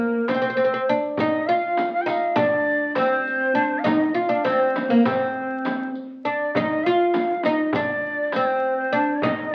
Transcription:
Already playing: A#3 A#4
0.28 C4 C5, riq, darbuka tek, frame drum
0.35 C4
0.42 C4
0.50 C4
0.57 C4, riq
0.65 C4
0.74 C4
0.89 D4, riq
1.17 D#4 D#5, riq, frame drum, darbuka dum
1.47 F4 F5, darbuka ka
1.77 riq, darbuka tek, frame drum
1.93 F5
2.01 G5
2.06 D#4 F5, riq, darbuka tek
2.36 D4 D5, riq, darbuka dum, frame drum
2.95 C4 C5, riq, darbuka tek, frame drum
3.27 riq, darbuka ka
3.55 D4, riq
3.79 F5
3.84 D#4 D#5, riq, darbuka dum, frame drum
4.15 F4 F5, riq, darbuka ka
4.29 D4
4.45 C4 C5, riq, darbuka tek, frame drum
4.52 D5
4.60 C5
4.76 riq, darbuka tek, frame drum
4.90 A#3 A#4
5.03 C4 C5, riq, frame drum, darbuka dum
5.65 riq, darbuka tek, frame drum
5.95 riq
6.24 D4 D5, riq, darbuka ka
6.54 D#4 D#5, riq, darbuka dum, frame drum
6.84 F4 F5, darbuka ka
7.14 riq, darbuka tek, frame drum
7.43 D#4 D#5, riq, darbuka tek, frame drum
7.73 D4 D5, riq, darbuka dum, frame drum
8.32 C4 C5, riq, darbuka tek, frame drum
8.39 D5
8.46 C5
8.62 darbuka ka
8.77 C5
8.93 D4, riq
9.22 D#4 D#5, riq, darbuka dum, frame drum

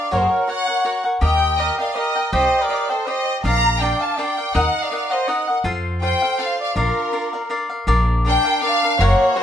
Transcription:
Already playing: D4 A#4 D5 F5
0.11 F#1 F#4 A#4 C#5 F#5
0.18 G#4 C5
0.28 A#4 C#5
0.48 F#4 A#4 C#5 F#5
0.68 A#4 C#5 F#5
0.85 F#4 A#4 C#5 F#5
1.04 A#4 C#5 F#5
1.21 D#2 G4 A#4 D#5 G5
1.58 G4 A#4 D#5 G5
1.78 A#4 D5 D#5 F5 G5
1.95 G4 A#4 D#5 G5
2.16 A#4 D#5 G5
2.32 C2 G4 C5 D#5 G5
2.62 A#4 D5
2.69 G4 C5 D#5 G5
2.89 A4 C5 D#5 G5
3.07 G4 C5 D#5 G5
3.44 A#1 D4 A#4 D5 F5 A#5
3.80 D4 A#4 D5 F5 G5
4.00 F5 A5
4.17 D4 A#4 D5 F5 G5
4.38 A#4 D5 F5
4.54 D#2 D#4 A#4 D#5 F#5
4.83 D5 F5
4.90 D#4 A#4 D#5 F#5
5.10 A#4 C5 D#5 F#5
5.28 D#4 A#4 D#5 F#5
5.47 A#4 D#5 F#5
5.64 F2 F4 A4 C5 F5
6.02 F4 A4 C5 F5 G5
6.22 A4 C5 F5
6.38 F4 A4 C5 F5
6.60 D5 F5
6.75 A#1 D4 F4 A#4 D5 F5
7.12 D4 A#4 D5 F5
7.33 A#4 D5 F5
7.49 D4 A#4 D5 F5
7.69 A#4 D5 F5
7.87 A#1 D4 A#4 D5 F5
8.25 D4 A#4 D5 F5 G5
8.45 A#4 D5 F5
8.62 D4 A#4 D5 F5
8.83 A#4 D5 F5
8.99 F#1 A#3 F#4 A#4 C#5 F#5
9.36 F#3 F#4 A#4 C5 F#5

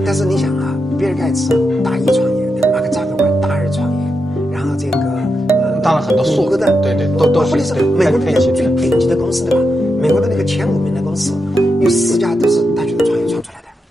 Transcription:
Already playing: G2 G4
0.07 D3
0.35 C4
0.91 D4
1.21 C4
1.48 C3 A#4
1.78 G3
2.06 D#4 C5
2.63 G4 D#5
2.92 D#4
3.19 G2 D5
3.49 D3
3.77 B3
4.36 G4
4.64 D4
4.93 C3 F5
5.23 G3
5.50 A#3 D#5
6.08 G4 C5
6.38 D#4
6.67 G2 D5
6.95 D3
7.23 B3 B4
7.79 D4 G4
8.09 B3
8.36 F2 C5
8.65 C3
8.92 F3 A#4
9.51 C4 C5
9.80 G#3
10.07 G2 B4
10.36 D3
10.66 G3
11.26 D4
11.54 B3 G4
11.82 A#2 F4
12.11 F3
12.40 D4 G#4
12.69 F3
12.98 D4 A#4
13.26 F3

